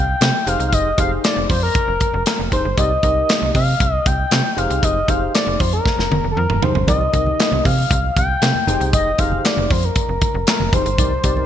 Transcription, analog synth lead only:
0.00 0.49 G5 loud
0.48 0.67 F5 loud
0.68 0.75 F5 medium
0.73 0.99 D#5 loud
1.00 1.11 F5 loud
1.24 1.48 D5 medium
1.50 1.62 C5 medium
1.63 2.23 A#4 loud
2.27 2.38 A#4 loud
2.53 2.76 C5 medium
2.79 3.51 D#5 loud
3.55 3.93 F5 loud
3.93 4.08 D#5 loud
4.07 4.59 G5 loud
4.58 4.85 F5 loud
4.84 5.11 D#5 loud
5.09 5.34 F5 loud
5.34 5.61 D5 medium
5.60 5.73 C5 medium
5.73 6.27 A#4 loud
6.31 6.39 A4 medium
6.37 6.64 A#4 loud
6.63 6.87 C5 medium
6.88 7.67 D#5 loud
7.65 8.16 F5 loud
8.17 8.89 G5 loud
8.94 9.21 D#5 loud
9.19 9.46 F5 loud
9.45 9.72 D5 medium
9.71 9.86 C5 medium
9.84 10.47 A#4 medium
10.48 10.75 A#4 medium
10.74 11.45 C5 loud

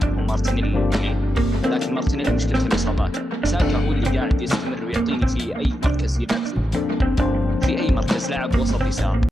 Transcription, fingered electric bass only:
0.03 1.60 G1 medium
2.08 muted fingered electric bass stroke soft
2.28 2.63 A1 medium
2.73 3.07 F1 medium
3.44 3.58 F#1 medium
3.61 4.17 G1 medium
4.32 muted fingered electric bass stroke soft
4.96 muted fingered electric bass stroke soft
5.23 5.37 A1 medium
5.85 6.20 C2 medium
6.31 muted fingered electric bass stroke soft
6.57 6.71 A1 medium
7.01 7.15 F#1 medium
7.19 7.54 G1 medium
7.90 8.04 G1 medium
8.36 muted fingered electric bass stroke soft
8.54 8.89 G1 medium
8.99 9.29 A1 medium

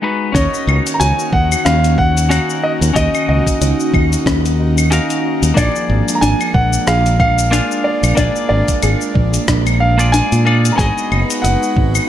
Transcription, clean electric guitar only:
0.02 0.31 G#3 medium
0.02 0.32 B3 medium
0.02 0.32 D#4 medium
0.02 0.32 F#4 medium
0.02 0.32 B4 medium
0.32 2.26 C#4 medium
0.32 2.27 D#4 medium
0.32 2.27 F#4 medium
0.32 2.28 A#4 medium
0.37 2.28 D#5 loud
2.29 2.92 C#4 medium
2.29 2.92 D#4 medium
2.29 2.92 F#4 medium
2.29 2.93 A#4 medium
2.29 2.93 F#5 medium
2.93 4.87 C#4 medium
2.93 4.87 D#4 medium
2.93 4.88 F#4 medium
2.93 4.88 A#4 medium
2.98 4.89 D#5 loud
4.91 5.53 C#4 medium
4.91 5.53 D#4 medium
4.91 5.53 F#4 medium
4.91 5.54 A#4 medium
4.91 5.54 F5 medium
5.54 7.49 F3 medium
5.54 7.48 A#3 medium
5.54 7.48 D4 medium
5.54 7.49 G#4 medium
5.58 7.50 D5 loud
7.51 8.13 A#3 medium
7.51 8.14 D4 medium
7.51 8.14 F4 medium
7.51 8.14 G#4 medium
7.51 8.15 F5 medium
8.15 9.94 A#3 medium
8.15 9.95 D4 medium
8.15 9.95 F4 medium
8.15 9.96 G#4 medium
8.19 9.96 D5 loud
9.98 10.42 A#3 medium
9.98 10.42 D4 medium
9.98 10.42 F4 medium
9.98 10.43 G#4 medium
9.98 10.43 D5 medium
10.45 10.74 A#3 medium
10.45 10.75 D4 medium
10.45 10.75 F4 medium
10.45 10.75 G#4 medium
10.45 10.76 D5 medium
10.76 12.08 B3 medium
10.76 12.08 D#4 medium
10.76 12.08 F#4 medium
10.76 12.08 G#4 medium
10.81 12.08 D#5 loud

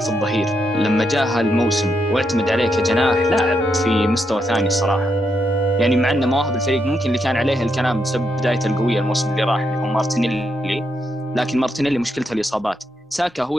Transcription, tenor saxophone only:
0.02 1.40 D#4 soft
1.42 2.17 D#4 soft
2.16 3.62 C#4 medium
3.61 4.10 C4 medium
4.37 5.18 D4 medium
5.22 6.17 D4 soft
6.18 6.79 D4 soft
7.28 11.53 D#4 soft

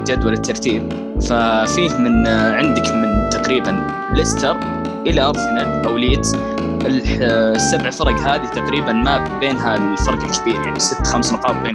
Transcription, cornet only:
0.00 0.62 G4 medium
1.63 1.90 D5 loud
1.88 2.13 E5 medium
2.12 2.38 F5 loud
2.37 3.59 E5 loud
3.58 4.34 G4 loud
4.33 5.09 A4 medium
5.37 5.63 F5 loud
5.61 5.87 E5 loud
5.86 6.01 D5 medium
6.01 6.14 D5 medium
6.13 6.85 C#5 medium
7.30 7.41 E5 medium
7.56 7.79 G5 loud
8.07 8.21 C5 loud
8.20 8.32 A#4 medium
8.31 8.58 A4 medium
8.57 8.70 C5 loud
8.69 8.73 A#4 medium
8.69 8.76 C5 medium
8.74 8.83 A#4 medium
8.81 9.05 A4 medium
9.06 9.28 G4 loud
9.29 9.43 F#4 medium
9.42 9.55 G4 medium
9.53 10.02 A#4 loud
10.05 10.16 C5 loud
10.17 10.27 A#4 medium
10.27 10.55 A4 medium
10.54 10.67 C5 medium
10.66 10.76 A#4 medium
10.78 11.03 A4 medium
11.02 11.25 G4 loud
11.26 11.39 F#4 medium
11.38 11.51 G4 medium
11.49 11.56 A#4 loud
11.54 11.65 A4 medium
11.64 11.69 A#4 medium

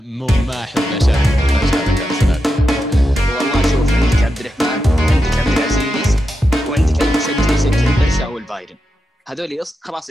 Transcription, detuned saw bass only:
0.29 0.40 F#1 loud
1.00 1.34 C#2 loud
1.38 1.57 C#2 loud
1.62 1.70 F#1 medium
1.86 1.95 F#1 medium
2.20 2.31 F#1 loud
2.92 3.12 C#2 loud
3.16 3.27 F#1 loud
3.54 3.90 F#1 loud
3.88 4.08 A#1 medium
4.12 4.23 G#1 loud
4.84 5.18 D#2 loud
5.22 5.41 D#1 loud
5.46 5.55 G#1 medium
5.70 5.79 G#1 medium
6.05 6.16 G#1 loud
6.77 6.97 D#2 loud
7.00 7.11 G#1 loud
7.38 7.74 G#1 loud
7.73 7.93 B1 medium
7.97 8.19 F#1 loud

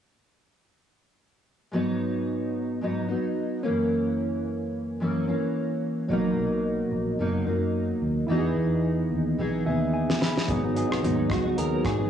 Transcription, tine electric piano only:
6.08 8.24 F#3 medium
6.08 8.25 B3 medium
6.08 8.26 D#4 medium
6.13 8.27 A#4 medium
8.27 10.44 B3 medium
8.27 10.45 D#4 medium
8.27 10.43 E4 medium
8.31 8.38 F#4 medium
8.38 10.49 G#4 medium
9.66 9.91 E5 medium
9.93 10.19 G#5 medium
10.21 10.47 B5 medium
10.47 10.68 F#3 medium
10.47 10.69 B3 medium
10.47 10.69 D#4 medium
10.47 10.70 G#4 medium
10.75 11.35 F#3 medium
10.75 11.36 B3 medium
10.75 11.36 D#4 medium
10.75 11.37 G#4 medium
11.56 12.09 F#3 medium
11.56 12.09 B3 medium
11.56 12.09 D#4 medium
11.56 12.09 G#4 medium

